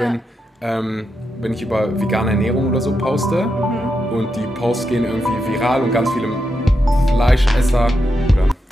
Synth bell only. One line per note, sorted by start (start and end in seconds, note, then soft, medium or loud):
0.39 0.58 A5 medium
2.01 2.20 B5 medium
3.02 3.22 C6 medium
3.23 3.42 B5 medium
3.63 3.82 A5 medium
5.25 5.45 B5 medium
6.06 6.26 C6 medium
6.87 7.07 A5 medium